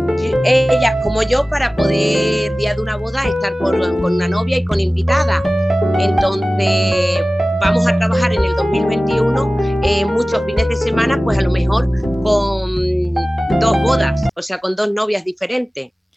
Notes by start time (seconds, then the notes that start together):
Already playing: E2 D3 G3 C4 E4
0.08 A4
0.32 C2 C5
0.69 E5
1.05 A1
1.77 D2 F3 G3 C4 E4 D5
2.14 C5
2.52 C2
3.24 E2 B4
3.60 G3 C4 E4 F4
3.67 B4
3.73 A4
3.98 F2
4.71 E2
5.08 C#5
5.44 F#2 D5
5.70 E5
5.81 A3 D4 F#4 G4
5.94 F#5
6.18 G2 G5
6.42 F#5
6.66 E5
6.90 F#2 C#5
7.16 D5
7.39 E5
7.64 F2 D#5
7.88 D5
8.12 C5
8.36 D2 A#4
8.58 G4 G#4
8.72 G3 G#3 A#3 D#4
8.85 G4
9.10 C2 A#4
9.34 G#4
9.59 G4
9.83 D#2 G#4
10.08 A#4
10.32 C5
10.56 D2 B4
10.81 A4
10.92 F3 G3 C4 E4
11.30 B1
12.03 A1 F3 G3 C4 E4
12.76 D#2
13.16 G5
13.38 F#5
13.50 D2 F3 G3 C4 E4 F5
13.74 G5
13.88 E5
14.23 C2 F5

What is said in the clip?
ellas como yo, para poder, día de una boda, estar con, con una novia y con invitada. Entonces, vamos a trabajar en el 2021 muchos fines de semana, pues a lo mejor con dos bodas, o sea, con dos novias diferentes.